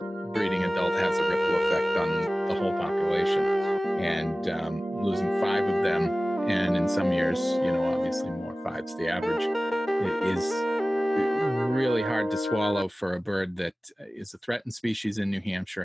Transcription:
0.00 tonewheel organ G3 F4 A#4
0.36 tenor saxophone A#4
2.28 tenor saxophone G4
2.59 tenor saxophone F4
2.89 tenor saxophone G4
3.84 tonewheel organ G3 A#3 F4
5.13 tenor saxophone G4
6.06 tenor saxophone F4
6.38 tenor saxophone D4
6.67 tenor saxophone D4
7.02 tenor saxophone C4
7.32 tenor saxophone C4
7.60 tonewheel organ E4 B4 C5
7.96 tonewheel organ A#3 D#4 C5
9.22 tenor saxophone A#4
9.38 tenor saxophone G4
9.55 tenor saxophone A#4
9.72 tenor saxophone A#4
9.87 tenor saxophone G4
10.06 tenor saxophone A#4
10.21 tenor saxophone A#4
10.36 tenor saxophone G4
10.51 tenor saxophone A#4
10.80 tenor saxophone G4
11.40 tonewheel organ D#4 A#4 C5

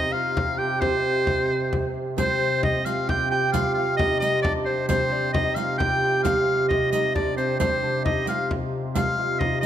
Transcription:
Already playing: pipe organ C3, hammered dulcimer C4 D#4 F4, shawm D#5
0.11 hammered dulcimer F4, recorder F5, shawm F5
0.34 recorder F5, frame drum
0.58 hammered dulcimer G4, recorder G5, shawm G5
0.80 hammered dulcimer C4, shawm C5, recorder C5, frame drum
1.27 frame drum
1.73 frame drum
1.95 frame drum
2.17 pipe organ C3, hammered dulcimer C4, recorder C5, shawm C5, riq, frame drum
2.63 recorder D#5, shawm D#5, frame drum
2.85 hammered dulcimer F4, shawm F5, recorder F5, riq
3.08 hammered dulcimer G4, recorder G5, shawm G5, frame drum
3.30 hammered dulcimer G4, shawm G5, recorder G#5
3.35 recorder G5
3.52 hammered dulcimer F4, shawm F5, recorder F5, riq, frame drum
3.74 hammered dulcimer F4, shawm F5, recorder F5
3.97 hammered dulcimer D#4, shawm D#5, recorder D#5, frame drum
4.19 hammered dulcimer D#4, shawm D#5, recorder D#5, riq
4.42 hammered dulcimer D4, shawm D5, frame drum
4.65 shawm C5, recorder C5
4.89 hammered dulcimer C4, shawm C5, recorder C5, riq, frame drum
5.12 recorder D5
5.32 hammered dulcimer D#4, recorder D#5, shawm D#5, frame drum
5.55 hammered dulcimer F4, shawm F5, recorder F5, riq
5.78 hammered dulcimer G4, shawm G5, recorder G5, frame drum
6.03 hammered dulcimer G4, recorder G5
6.19 recorder G5
6.23 hammered dulcimer F4, shawm F5, recorder F5, riq, frame drum
6.69 shawm D#5, recorder D#5, frame drum
6.91 hammered dulcimer D#4, shawm D#5, recorder D#5, riq, frame drum
7.14 hammered dulcimer D4, recorder D5, shawm D5, frame drum
7.36 hammered dulcimer C4, shawm C5, recorder C5, riq
7.59 pipe organ C3, hammered dulcimer C4, recorder C5, shawm C5, riq, frame drum
7.83 hammered dulcimer D4
8.03 hammered dulcimer D#4, recorder D#5, shawm D#5, frame drum
8.26 hammered dulcimer F4, shawm F5, recorder G5, riq
8.30 recorder F5
8.51 frame drum
8.94 hammered dulcimer F4, recorder F5, shawm F5, riq, frame drum
9.19 hammered dulcimer F4
9.39 hammered dulcimer D#4, shawm D#5, frame drum
9.61 hammered dulcimer D#4, shawm D#5, recorder D#5

